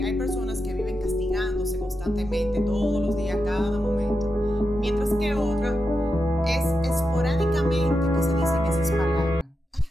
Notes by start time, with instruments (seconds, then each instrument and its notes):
Already playing: sub bass F#1, felt piano F#3 C#4 F#4 A4, string section A3 C#4 F#4 C#5
0.03 felt piano F#3
0.28 felt piano F#4
0.53 felt piano F#3
0.79 felt piano A4
1.04 felt piano F#3
1.30 felt piano F#4
1.55 felt piano F#3
1.81 felt piano F#4
2.06 sub bass G#1, felt piano G#3, string section B3
2.15 string section G#4
2.26 string section D4
2.31 felt piano B4
2.37 string section D5
2.57 felt piano G#3
2.82 felt piano D4
3.08 felt piano G#3
3.33 felt piano G#4
3.58 felt piano G#3
3.84 felt piano B4
4.10 felt piano G#3
4.34 felt piano G#4
4.60 felt piano G#3
4.86 felt piano G#4
5.11 felt piano G#3
5.37 felt piano D4
5.62 felt piano B3
5.87 felt piano D4
6.13 sub bass C#2, felt piano E3, string section E3
6.33 string section C#4
6.38 felt piano E4
6.44 string section C#5
6.64 felt piano E3
6.89 felt piano E4
7.15 felt piano E3
7.40 felt piano G#4
7.65 felt piano E3
7.90 felt piano C#4
8.16 felt piano E3
8.42 felt piano E4
8.67 felt piano E3
8.92 felt piano G#4
9.17 felt piano E3